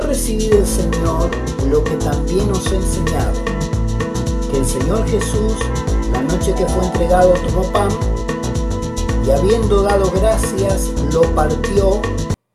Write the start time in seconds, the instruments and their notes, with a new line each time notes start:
Already playing: analog synth bass E1, tine electric piano A3 B3 E4 B4, flute section A4 E5 B5
0.13 shaker
0.25 shaker
0.40 shaker
0.51 analog synth bass A1, tine electric piano A3 C4 E4 B4, flute section C4 A4 B5, kick, cross-stick, shaker
0.67 shaker
0.79 high conga, shaker
0.93 cross-stick, shaker
1.05 kick, low conga, shaker
1.20 shaker
1.32 analog synth bass B1, cross-stick, shaker
1.47 high conga, shaker
1.59 analog synth bass A1, kick, shaker
1.74 shaker
1.85 tine electric piano A3 C4 E4 A4, cross-stick, high conga, shaker
1.94 tine electric piano B4
2.00 analog synth bass A1, shaker
2.12 kick, high conga, shaker
2.28 shaker
2.39 analog synth bass B1, high conga, low conga, shaker
2.54 shaker
2.65 analog synth bass E1, tine electric piano A3 B3 E4 B4, flute section E5, kick, cross-stick, shaker
2.81 shaker
2.93 high conga, shaker
3.07 cross-stick, shaker
3.19 kick, low conga, shaker
3.34 shaker
3.46 analog synth bass G1, cross-stick, shaker
3.61 high conga, shaker
3.73 analog synth bass A1, kick, shaker
3.88 shaker
3.99 tine electric piano G3 B3 E4 B4, cross-stick, high conga, shaker
4.05 tine electric piano A3
4.15 analog synth bass B1, shaker
4.27 kick, high conga, shaker
4.42 shaker
4.53 analog synth bass E1, high conga, low conga, shaker
4.69 shaker
4.79 analog synth bass A1, tine electric piano A3 C4 E4 B4, flute section C4, kick, cross-stick, shaker
4.95 shaker
5.07 high conga, shaker
5.21 cross-stick, shaker
5.34 kick, low conga, shaker
5.49 shaker
5.61 analog synth bass B1, cross-stick, shaker
5.75 high conga, shaker
5.87 analog synth bass A1, kick, shaker
6.02 shaker
6.13 tine electric piano A3 C4 E4 B4, cross-stick, high conga, shaker
6.29 analog synth bass A1, shaker
6.41 tine electric piano C5 E5, kick, high conga, shaker
6.56 tine electric piano D5 F#5, shaker
6.68 analog synth bass B1, tine electric piano E5 G5, high conga, low conga, shaker
6.83 tine electric piano F#5 A5, shaker
6.93 analog synth bass E1, tine electric piano A3 B3 E4 B4, flute section E5, kick, cross-stick, shaker
7.09 shaker
7.21 high conga, shaker
7.35 cross-stick, shaker
7.48 kick, low conga, shaker
7.63 shaker
7.75 analog synth bass G1, cross-stick, shaker
7.90 high conga, shaker
8.02 analog synth bass A1, kick, shaker
8.17 shaker
8.27 tine electric piano A3 B3 E4 B4, cross-stick, high conga, shaker
8.43 analog synth bass B1, shaker
8.55 kick, high conga, shaker
8.70 analog synth bass G1, shaker
8.82 high conga, low conga, shaker
8.97 analog synth bass E1, shaker
9.08 analog synth bass A1, tine electric piano A3 C4 E4 B4, flute section C4, kick, cross-stick, shaker
9.24 shaker
9.36 high conga, shaker
9.50 cross-stick, shaker
9.63 kick, low conga, shaker
9.77 shaker
9.89 analog synth bass B1, cross-stick, shaker
10.04 high conga, shaker
10.16 analog synth bass A1, kick, shaker
10.31 shaker
10.42 tine electric piano A3 C4 E4 B4, cross-stick, high conga, shaker
10.58 analog synth bass A1, shaker
10.69 kick, high conga, shaker
10.85 shaker
10.97 analog synth bass B1, high conga, low conga, shaker
11.11 shaker
11.22 analog synth bass E1, tine electric piano A3 B3 E4 B4, flute section E5, kick, cross-stick, shaker
11.38 shaker
11.50 high conga, shaker
11.64 cross-stick, shaker
11.77 kick, low conga, shaker
11.91 shaker
12.04 analog synth bass G1, cross-stick, shaker
12.18 high conga, shaker
12.30 analog synth bass A1, kick, shaker